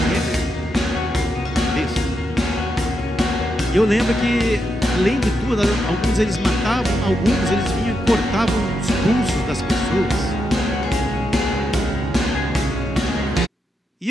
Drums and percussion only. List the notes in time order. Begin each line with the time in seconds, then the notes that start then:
0.14 open hi-hat
0.34 kick, closed hi-hat
0.75 kick, snare, closed hi-hat
1.15 kick, closed hi-hat
1.56 kick, snare, closed hi-hat
1.96 kick, closed hi-hat
2.37 kick, snare, closed hi-hat
2.77 kick, closed hi-hat
3.19 kick, snare, closed hi-hat
3.59 kick, closed hi-hat
4.00 kick, snare, closed hi-hat
4.41 kick, closed hi-hat
4.82 kick, snare, closed hi-hat
5.22 kick, closed hi-hat
5.63 kick, snare, closed hi-hat
6.04 kick, closed hi-hat
6.45 kick, snare, closed hi-hat
6.85 kick, closed hi-hat
7.26 kick, snare, closed hi-hat
7.66 kick, closed hi-hat
8.07 kick, snare, closed hi-hat
8.48 kick, closed hi-hat
8.88 kick, snare, closed hi-hat
9.29 kick, closed hi-hat
9.69 kick, snare, closed hi-hat
10.11 kick, closed hi-hat
10.51 kick, snare, closed hi-hat
10.92 kick, closed hi-hat
11.33 kick, snare, closed hi-hat
11.73 kick, closed hi-hat
12.14 kick, snare, closed hi-hat
12.55 kick, closed hi-hat
12.96 kick, snare, closed hi-hat
13.37 kick, crash